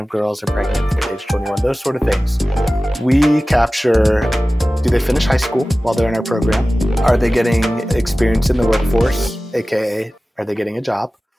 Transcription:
0.47 G1 F4 A4 A#4 C5 D5, kick, closed hi-hat, shaker
0.64 F5, shaker
0.74 G1 F5, snare, closed hi-hat, shaker
0.91 kick, shaker
1.02 F4 A4 A#4 D5, clap, closed hi-hat, shaker
1.19 shaker
1.29 G5, kick, closed hi-hat, shaker
1.46 G5, shaker
1.57 kick, closed hi-hat, shaker
1.74 closed hi-hat, shaker
1.85 closed hi-hat, shaker
2.02 A#1
2.12 A#1, clap, closed hi-hat, shaker
2.29 shaker
2.40 G1, closed hi-hat, shaker
2.56 F4 A4 A#4 G5, shaker
2.67 G1 F5, kick, closed hi-hat, shaker
2.84 F5, shaker
2.95 snare, closed hi-hat, shaker
3.11 kick, closed hi-hat, shaker
3.23 F4 A4 A#4 D5, clap, closed hi-hat, shaker
3.39 shaker
3.50 G1, kick, closed hi-hat, shaker
3.67 shaker
3.78 closed hi-hat, shaker
3.94 C2, closed hi-hat, shaker
4.05 kick, closed hi-hat, shaker
4.22 A#1 F4 A4 A#4 D5, snare
4.33 A#1 F4 A4 A#4 D5, clap, closed hi-hat, shaker
4.49 shaker
4.60 D2 F4 A4 A#4 C5, kick, closed hi-hat, shaker
4.77 shaker
4.88 G1 F3 A3 A#3 G4, kick, closed hi-hat, shaker
5.05 shaker
5.10 closed hi-hat
5.15 G1, snare, shaker
5.32 kick, shaker
5.43 F4 A4 A#4 D5, clap, closed hi-hat, shaker
5.60 shaker
5.70 kick, closed hi-hat, shaker
5.87 shaker
5.93 shaker
5.98 kick, closed hi-hat
6.15 closed hi-hat, shaker
6.26 closed hi-hat, shaker
6.42 A#1, shaker
6.53 A#1, clap, closed hi-hat, shaker
6.70 shaker
6.81 G1, shaker
6.97 F4 A4 A#4 G5, closed hi-hat, shaker
7.08 G1 F4, kick, closed hi-hat, shaker
7.25 shaker
7.36 snare, shaker
7.45 shaker
7.52 kick, closed hi-hat, shaker
7.54 shaker
7.63 F4 A4 A#4 D5, clap, closed hi-hat, shaker
7.80 shaker
7.91 G1, kick, closed hi-hat, shaker
8.00 closed hi-hat
8.07 G1, closed hi-hat, shaker
8.18 A#1, closed hi-hat, shaker
8.35 F1, closed hi-hat, shaker
8.46 kick, closed hi-hat, shaker
8.54 snare
8.62 F1 F4 A4 A#4 C5, shaker
8.73 clap, closed hi-hat, shaker
8.90 shaker
9.00 G1 F3 A3 A#3 F4 G4 A4 A#4 D5, kick, crash

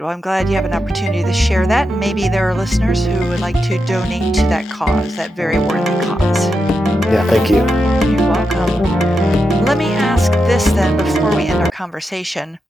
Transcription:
0.40 G1 G3 G4, high conga
0.57 D4 D5, high conga, claves
0.73 high conga
0.90 G2 G4 G5, high conga
1.06 D4 D5, high conga, claves
1.23 A#3 A#4, high conga
1.39 D2, high conga
1.56 F#3 F#4, high conga
1.72 high conga, claves
1.89 A3 A4, high conga
2.06 high conga
2.22 A1 F#4 F#5, high conga
2.38 high conga, claves
2.55 C4 C5, high conga
2.72 A#1, high conga, claves
2.88 F3 F4
3.05 F3 F4, high conga, long guiro
3.21 C4 C5, high conga, claves
3.38 high conga, short guiro
3.54 A#2 F4 F5, high conga, short guiro
3.71 C4 C5, high conga, long guiro, claves
3.88 A#3 A#4, high conga
4.04 D2, high conga, short guiro
4.20 F#3 F#4, high conga, short guiro
4.37 D2 D4 F#4 A4, high conga, long guiro, claves
4.87 D2 D4 F#4 A4, high conga, long guiro, claves
5.39 A2 D3
5.53 D2 D4 F#4 A4, high conga, long guiro, claves
5.70 D3 F3 G3 G4 G5, high bongo, high conga, high timbale, long guiro
5.86 G3 G4 G5, high bongo, high conga, high timbale, claves
6.02 D3 F3, high bongo, high conga, high timbale, short guiro
6.19 G2 D3 F3 A#3 A#4 D5, high bongo, high conga, short guiro
6.36 G3 G4 G5, high bongo, high conga, high timbale, long guiro, claves
6.52 D#3 G3 G4 G5, high bongo, high conga, high timbale
6.69 F2, high bongo, low bongo, high conga, short guiro
6.85 F3 F4 F5, high conga, high timbale, short guiro
7.02 F3 A3, high bongo, high conga, high timbale, long guiro, claves
7.18 A3 A4 C5, high bongo, high conga
7.35 A3 C4 A4 C5, high bongo, high conga, high timbale, short guiro
7.51 C2 F3 A3 C4 F4 F5, high conga, short guiro
7.68 high bongo, high conga, high timbale, long guiro, claves
7.85 A3 A4 C5, high bongo, high conga
8.01 A#1 A3 D4, high bongo, low bongo, high conga, high timbale, short guiro, claves
8.17 F3 F4 F5, high bongo, high conga, high timbale, short guiro
8.34 F3 A3 F4 F5, high bongo, high conga, high timbale, long guiro
8.51 D3 F3 F4 F5, high bongo, high conga, high timbale, claves
8.67 high bongo, high conga, high timbale, short guiro
8.78 G3
8.84 F2 D3 F3 A3 A4 A#4, high bongo, high conga, short guiro
9.00 F3 F4 F5, high bongo, high conga, high timbale, long guiro, claves
9.17 D#3 F3 G3 F4 F5, high bongo, high conga, high timbale
9.34 A#1, high bongo, low bongo, high conga, short guiro
9.50 F3 F4 F5, high conga, high timbale, short guiro
9.67 F3 G#3, high bongo, high timbale, long guiro, claves
9.83 G#3 G#4 A#4, high bongo, high conga
9.99 F3 G#3 A#3 G#4 A#4, high bongo, high conga, high timbale, short guiro
10.16 F2 F3 G#3 C4 F4 F5, short guiro
10.33 high bongo, high conga, high timbale, long guiro, claves
10.49 G#3 G#4 A#4, high bongo, high conga
10.65 D#2 A#2 D3, high bongo, low bongo, high conga, high timbale, low timbale, short guiro, claves
10.83 D#3 D#4 D#5, high bongo, high timbale, short guiro
10.99 D3 D#3 F3 D#4 D#5, high bongo, high timbale, long guiro
11.15 D#3 D#4 D#5, high bongo, high conga, high timbale, claves
11.32 D3 F3, high bongo, high conga, high timbale, short guiro
11.48 D#2 D3 F3 G3 G4 A#4, high bongo, high conga, short guiro
11.65 D#3 D#4 D#5, high bongo, high conga, high timbale, long guiro, claves

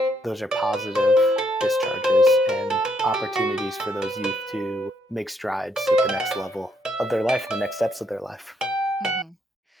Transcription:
0.51 D5
0.73 B4
0.95 C5
1.17 E4
1.38 A4
1.61 C5
1.83 B4
2.04 C5
2.27 B4
2.49 A#4
2.70 A4
2.85 B4
2.99 A4
3.14 G4
3.36 F#4
3.58 G4
3.80 A4
4.02 B4
4.24 B4
5.76 D5
5.87 C5
5.98 E5
6.09 G5
6.20 F#5
6.31 D5
6.85 E5
7.29 D5
7.51 E5
8.61 G5
9.05 F#5

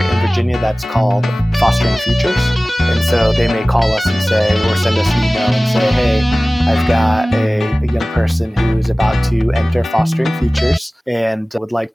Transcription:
Already playing: A4
0.00 A3 D4 F#4
0.11 F#2 B2 A3 D4 F#4
0.27 muted clean electric guitar stroke
0.39 muted clean electric guitar stroke
0.54 B1 A3 D4 F#4
0.67 muted clean electric guitar stroke
0.83 A3 D4 F#4
0.95 B2
1.11 muted clean electric guitar stroke
1.23 B2 A3 D4 F#4
1.39 A1, muted clean electric guitar stroke
1.52 D5, muted clean electric guitar stroke
1.67 B1
1.80 B2 A3 D4 F#4 E5
1.99 D5
2.08 B1, muted clean electric guitar stroke
2.24 A3 D4 F#4 B4
2.36 B1 B2 A3 D4 F#4
2.52 muted clean electric guitar stroke
2.56 F#4
2.65 muted clean electric guitar stroke
2.69 B4
2.79 E2 A3 D4 F#4
2.93 D5, muted clean electric guitar stroke
3.08 A3 D4 F#4
3.20 A1
3.36 muted clean electric guitar stroke
3.49 B2 A3 D4 F#4
3.64 B1, muted clean electric guitar stroke
3.79 E5, muted clean electric guitar stroke
3.97 F#5
4.05 F#2 B2 A3 D4 F#4
4.11 D5
4.22 muted clean electric guitar stroke
4.27 B4
4.34 muted clean electric guitar stroke
4.40 D5
4.49 F#2 A3 D4 F#4
4.56 A4
4.62 F#2 B2 A3 D4 F#4
4.68 F#4
4.78 muted clean electric guitar stroke
4.83 A4
4.90 muted clean electric guitar stroke
4.96 E4
5.06 B1 A3 D4 F#4
5.11 D4
5.19 E4, muted clean electric guitar stroke
5.35 A3 B3 D4 F#4
5.47 B2
5.52 A3
5.64 muted clean electric guitar stroke
5.76 B2 A3 D4 F#4
5.80 B3
5.90 A1, muted clean electric guitar stroke
6.03 C#2, muted clean electric guitar stroke
6.31 D2 B2 A3 D4 F#4
6.47 muted clean electric guitar stroke
6.60 E2, muted clean electric guitar stroke
6.76 A3 D4 F#4
6.88 E2 E3 B3 D4 G4
7.04 muted clean electric guitar stroke
7.17 muted clean electric guitar stroke
7.31 A2 B3 D4 G4
7.45 muted clean electric guitar stroke
7.61 B3 D4 G4
7.72 D2
7.89 muted clean electric guitar stroke
8.00 E3 B3 D4 G4
8.16 E2, muted clean electric guitar stroke
8.30 muted clean electric guitar stroke
8.56 B1 E3 B3 D4 G4
8.73 muted clean electric guitar stroke
8.85 muted clean electric guitar stroke
9.00 B1 B3 D4 G4
9.13 B1 E3 B3 D4 G4
9.27 muted clean electric guitar stroke
9.40 muted clean electric guitar stroke
9.56 E2 B3 D4 G4
9.69 muted clean electric guitar stroke
9.84 B3 D4 G4
9.98 E3
10.12 muted clean electric guitar stroke
10.25 E3 B3 D4 G4
10.40 D2, muted clean electric guitar stroke
10.54 muted clean electric guitar stroke
10.58 E5
10.70 E2 E5

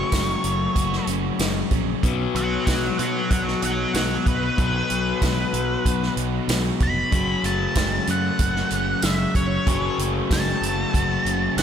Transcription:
Already playing: F#2 C#3 F#3 A3 C#4 F#4 C#5
0.11 F#1 F#3, kick, snare, closed hi-hat, tambourine
0.44 F#1 A3, closed hi-hat
0.75 F#1 F#4, kick, closed hi-hat
0.93 snare
1.07 F#1 C#4, closed hi-hat
1.39 F#1 F#3, snare, closed hi-hat, tambourine
1.71 A#1 C#4, kick, closed hi-hat
2.03 B1 B2 F#3 B3, kick, closed hi-hat
2.35 B1 B3 C#5 F#5, closed hi-hat
2.66 B1 F#3 C#5 F#5, kick, snare, closed hi-hat, tambourine
2.99 B2 B3 C#5 F#5, closed hi-hat
3.31 B1 F#4 C#5 F#5, kick, closed hi-hat
3.48 snare
3.62 B1 D#4 C#5 F#5, closed hi-hat
3.94 B1 F#3 C#5 F#5, snare, closed hi-hat, tambourine
4.26 B1 D#4 B4, kick, closed hi-hat
4.58 B1 B2 F#3 B3, kick, closed hi-hat
4.90 B1 B3, closed hi-hat
5.21 B1 F#3, kick, snare, closed hi-hat, tambourine
5.53 B1 B3, closed hi-hat
5.85 B1 F#4, kick, closed hi-hat
6.03 snare
6.17 B1 D#4, closed hi-hat
6.48 B1 F#3, snare, closed hi-hat, tambourine
6.80 F1 D#4 B5, kick, closed hi-hat
7.12 F#1 F#2 C#3 F#3, kick, closed hi-hat
7.43 F#1 A3 A5, closed hi-hat
7.76 F#1 F#3, kick, snare, closed hi-hat, tambourine
8.07 F#2 A3 F#5, closed hi-hat
8.39 F#1 F#4, kick, closed hi-hat
8.56 snare
8.71 F#1 C#4, closed hi-hat
9.02 F#1 F#3 E5, snare, closed hi-hat, tambourine
9.35 F#1 C#4 C#5, kick, closed hi-hat
9.67 F#1 F#2 C#3 F#3, kick, closed hi-hat
9.98 F#1 A3, closed hi-hat
10.30 F#1 F#3 A5, kick, snare, closed hi-hat, tambourine
10.61 F#1 A3, closed hi-hat
10.94 F#1 F#4, kick, closed hi-hat
11.25 F#1 C#4, closed hi-hat
11.57 F#1 F#3 F#5, snare, closed hi-hat, tambourine

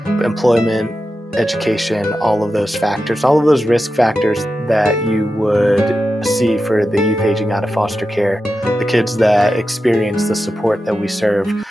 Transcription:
0.05 E3 G#3 G#4 E5
0.57 E5
0.80 E3
1.33 C#5
1.53 E3 G#4
2.04 B4
2.24 E3
2.74 C5
2.96 D3 A3 A4
3.67 D3
4.16 B4
4.36 D3 F#4
4.85 A4
5.06 C3
5.55 B2
5.77 A2 A3 C#4 G4 C#5
6.25 B4
6.47 A2
6.97 A4
7.18 A2 G4
7.70 G4
7.90 A2
8.45 C#5
8.62 B2 B3 D4 F#4 B4
9.19 A#4
9.38 B2 A4
9.93 G#4
10.13 E3 G#3 D4
10.66 D4
10.91 F#3
11.44 G#3

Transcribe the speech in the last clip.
employment, education, all of those factors, all of those risk factors that you would see for the youth aging out of foster care. The kids that experience the support that we serve